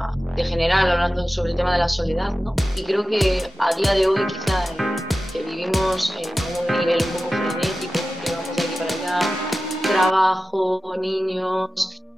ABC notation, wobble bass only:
X:1
M:4/4
L:1/16
Q:"Swing 16ths" 1/4=95
K:Fm
V:1 name="Wobble bass" clef=bass
F,,,16 | F,,,3 F,,3 E,,,2 F,,, z2 E,,,3 z2 | z2 A,,,6 z2 F,,,4 F,,,2 | F,,,3 F,,3 E,,,2 F,,, z2 E,,,3 z2 |]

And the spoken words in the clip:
de general hablando sobre el tema de la soledad, ¿no? Y creo que a día de hoy quizá eh, que vivimos eh, a un nivel un poco frenético, que vamos de aquí para allá, trabajo, niños,